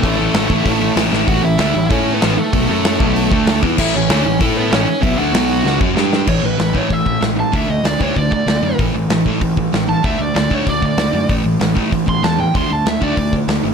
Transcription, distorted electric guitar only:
\new Staff \with { instrumentName = "Distorted electric guitar" } { \clef bass \time 4/4 \key a \major \tempo 4 = 192 <a, e a cis' e'>8 <a, e a cis' e'>8 <a, e a cis' e'>8 <a, e a cis' e'>8 <a, e a cis' e'>8 <a, e a cis' e'>8 <a, e a cis' e'>8 <a, e a cis' e'>8 | <a, e a>8 <a, e>8 <d a d'>8 <a, e>8 <a e' a'>4 <a, e a>8 r8 | <b, fis b>8 <fis cis' fis'>4 <b, fis b>4 <d a d'>4 <e b e'>8 | <a, e a>8 <a, e>8 <d a d'>8 <a, e>8 <a e' a'>4 <a, e a>8 r8 |
<b, fis b>8 <d a d'>8 <b, fis b>4 <cis gis cis'>8 <fis cis' fis'>8 <g d' g'>4 | <a, e a>8 <a, e>8 <a, e>8 <a, e a>8 <a, e>8 <a, e>8 <a, e>8 <a, e>8 | <d a d'>8 <d a>8 <d a>8 <d a d'>8 <d a>8 <d a>8 <d a>8 <d a>8 | <a, e a>8 <a, e>8 <a, e>8 <a, e a>8 <a, e>8 <a, e>8 <a, e>8 <a, e>8 |
<d a d'>8 <d a>8 <d a>8 <d a d'>8 <d a>8 <d a>8 <d a>8 <d a>8 | <a, e a>8 <a, e>8 <a, e>8 <a, e a>8 <a, e>8 <a, e>8 <a, e>8 <a, e>8 | <d a d'>8 <d a>8 <d a>8 <d a d'>8 <d a>8 <d a>8 <d a>8 <d a>8 | }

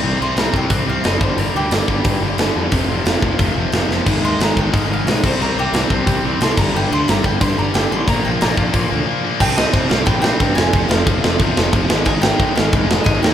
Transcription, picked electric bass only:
\new Staff \with { instrumentName = "Picked electric bass" } { \clef bass \time 4/4 \key c \minor \tempo 4 = 180 c,8 c,8 c,8 c,8 c,8 c,8 fis,,8 g,,8 | g,,8 d,8 g,,8 g,,8 g,8 g,,8 g,,8 f,8 | f,,8 f,,8 f,,8 f,,8 f,,8 f,,8 f,,8 f,,8 | aes,,8 ees,8 aes,,8 aes,,8 aes,8 aes,,8 b,,8 c,8 |
c,8 c,8 c,8 c,8 c,8 c,8 c,8 g,,8 | g,,8 d,8 g,,8 g,,8 g,8 g,,8 g,,8 a,,8 | bes,,8 bes,,8 bes,,8 bes,,8 bes,,8 d,8 r4 | c,4 c8 c,8 bes,,4 g,8 f,,8 |
f,,8 f,,8 f,,8 f,,8 f,,8 f,,8 f,,8 aes,,8 | aes,,4 aes,8 aes,,8 f,,4 aes,,8 ees,8 | }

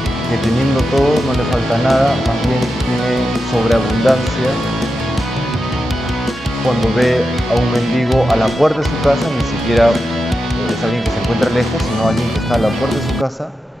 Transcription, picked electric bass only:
\new Staff \with { instrumentName = "Picked electric bass" } { \clef bass \time 4/4 \key e \major \tempo 4 = 163 e,,8 e,,8 e,,8 e,,8 e,,8 e,,8 e,,8 e,8 | a,,8 a,,8 cis,8 e,,8 a,,4 cis,8 b,,8 | b,,8 b,,8 b,,8 b,,8 b,,8 b,,8 gis,,8 a,,8 | a,,8 a,,8 cis,8 e,,8 b,,4 b,,8 b,,8 |
e,,8 b,,8 r8 cis,4. e,4 | b,,4 a,,8 r8 e,,8 b,,8 r4 | e,,8 b,,8 r8 cis,4. e,4 | b,,4 a,,8 r8 fis,,8 e,,4. |
e,,8 e,,8 e,,8 gis,,8 cis,8 e,,8 e,,8 e,,8 | }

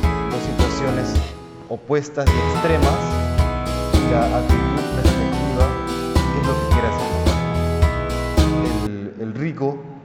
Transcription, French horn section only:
\new Staff \with { instrumentName = "French horn section" } { \time 4/4 \key e \major \tempo 4 = 108 r1 | <e gis' dis''>1 | <e b e'>1 | <e gis' dis''>1 | }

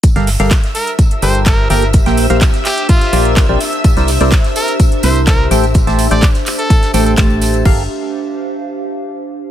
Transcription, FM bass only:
\new Staff \with { instrumentName = "FM bass" } { \clef bass \time 4/4 \key g \dorian \tempo 4 = 126 r16 g,,8 g,,16 r4. g,,4 g,,8~ | g,,16 bes,,8 bes,,16 r4. bes,,8. bes,,16 r8 | r16 c,8 c,16 r4. c,4 a,,8~ | a,,16 a,,8 a,,16 r4. a,,8 a,,4 |
g,,8 r2. r8 | }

